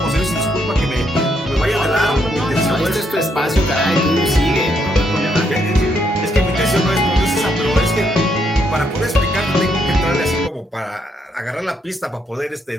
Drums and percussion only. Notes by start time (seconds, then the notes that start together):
0.15 kick, snare, closed hi-hat
0.36 closed hi-hat
0.55 snare, closed hi-hat
0.75 kick, closed hi-hat
0.96 kick, closed hi-hat
1.15 snare, closed hi-hat
1.36 snare, closed hi-hat
1.56 kick, snare, closed hi-hat
1.76 closed hi-hat
1.96 closed hi-hat
2.15 kick, closed hi-hat
2.35 snare, closed hi-hat
2.55 snare, closed hi-hat
2.76 closed hi-hat
3.56 kick, crash
3.76 ride
3.96 snare, ride
4.16 ride
4.35 kick, snare, ride
4.55 snare, ride
4.76 ride
4.96 kick, ride
5.16 ride
5.35 snare, ride
5.56 ride
5.75 kick, snare, ride
5.96 ride
6.16 snare, ride
6.36 kick, ride
6.57 snare, ride
6.76 snare, ride
6.97 ride
7.16 kick, ride
7.37 snare, ride
7.56 snare, ride
7.76 kick, ride
7.96 ride
8.16 snare, ride
8.36 ride
8.56 kick, ride
8.76 ride
8.95 ride
9.15 kick, crash
9.35 ride
9.55 snare, ride
9.75 ride
9.94 kick, ride
10.15 ride
10.34 snare, ride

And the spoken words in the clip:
José Luis, y disculpa que me, que me vaya de lado. No, no, no, este es tu espacio, caray, tú sigue, no, no hay problema. Es que, es que mi intención no es, no, es esa, pero es que para poder explicarte tengo que entrarle así como para agarrar la pista para poder este,